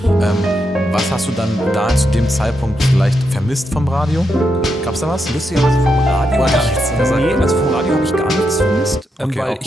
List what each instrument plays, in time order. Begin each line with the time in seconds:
0.04 upright bass F#2, grand piano G#3 A#3, brush sweep
0.08 grand piano E4 G#4
0.44 grand piano D#5
0.75 grand piano C#5
0.98 brush sweep, snare, hi-hat pedal
1.58 grand piano E4 F#4 A#4
1.66 grand piano C5
1.88 upright bass C#2, brush sweep, snare
2.80 upright bass C3, brush sweep, snare, hi-hat pedal
3.72 upright bass F2, brush sweep
4.29 grand piano G3
4.34 grand piano C4 F4
4.40 grand piano A4
4.63 upright bass E2, brush sweep, snare, hi-hat pedal
5.26 snare
5.55 upright bass C2, grand piano D4 A4, brush sweep, snare
5.63 grand piano A5
5.86 grand piano G5
6.06 grand piano F5
6.32 grand piano E5
6.47 brush sweep, snare, hi-hat pedal
6.53 grand piano D5
6.77 grand piano C#5
6.99 grand piano C5
7.23 grand piano B4
7.32 grand piano G3 C4
7.39 upright bass F2, grand piano F4, brush sweep
7.43 grand piano A4
7.69 grand piano C4
7.89 grand piano D#4
8.14 grand piano G4
8.30 brush sweep, snare, hi-hat pedal
8.38 grand piano A4
8.60 upright bass G2, grand piano C5
8.92 upright bass D#2